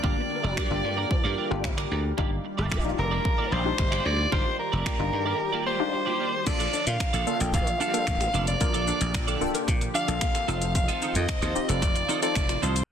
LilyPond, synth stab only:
\new Staff \with { instrumentName = "Synth stab" } { \time 4/4 \key bes \major \tempo 4 = 112 <bes d' f' g'>4 r16 <bes d' f' g'>4~ <bes d' f' g'>16 r16 <bes d' f' g'>4 r16 | <d' ees' f' g'>4 r16 <d' ees' f' g'>4~ <d' ees' f' g'>16 r16 <d' ees' f' g'>4 r16 | <d' ees' f' g'>4 r16 <d' ees' f' g'>4~ <d' ees' f' g'>16 r16 <d' ees' f' g'>4 r16 | <bes d' f' a'>4~ <bes d' f' a'>16 r16 <bes d' f' a'>4 r16 <bes d' f' a'>4 r16 |
<bes d' f' bes'>4~ <bes d' f' bes'>16 r16 <bes d' f' a'>4 r16 <bes d' f' a'>8. <c' ees' f' a'>8~ | <c' ees' f' a'>4 r8 <c' ees' f' g'>4 r16 <c' ees' f' a'>4 r16 | }